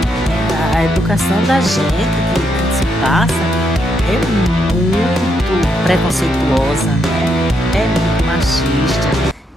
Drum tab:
RD |x-x-x-x-x-x-----|x-x-x-x-x-x-x-x-|x-x-x-x-x-x-x-x-|x-x-x-x-x-x-x-x-|
SD |-o--o-------o-oo|-o--o-------o---|----o-------o---|----o-------o---|
BD |o-o---o-o-------|o-------o-------|o-o---o-o-----o-|o-------o-------|

RD |x-x-x-x-x-x-----|
SD |----o-------o-oo|
BD |o-o---o-o-------|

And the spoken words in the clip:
né? A, a educação da gente que, que se passa é muito preconceituosa, não é? É muito machista